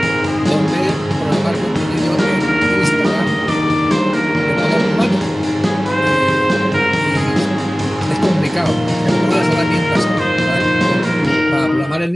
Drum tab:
CC |----------------|----------------|----------------|----------------|
HH |x-x-x-x-x-x-x-x-|x-x-x-x-x-x-x-x-|x-x-x-x---------|x-x-x-x-x-x-x-x-|
SD |----o-------o---|----o-------o---|----o---o-ooo-oo|----o-------o---|
BD |o-o-----o-o-----|o-------o-o---o-|o-o-----o-------|o-------o-o---o-|

CC |----------------|----------------|--------x-------|
HH |x-x-x-x-x-x-x-x-|x-x-x-x-x-x-x-x-|x-x-x-x---------|
SD |----o-------o---|----o-------o---|----o-----------|
BD |o-o-----o-o-----|o-------o-o---o-|o-o-----o-------|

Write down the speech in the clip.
donde programar contenido en Instagram de modo automático. Eh, y es complicado, porque casi todas las herramientas para, programar en